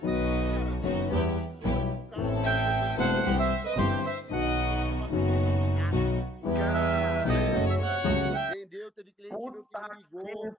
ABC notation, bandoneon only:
X:1
M:4/4
L:1/16
Q:1/4=112
K:Em
V:1 name="Bandoneon"
^d4 z12 | z2 g4 f3 e2 ^d c2 e2 | f4 z12 | z2 e4 ^d3 e f4 g2 |]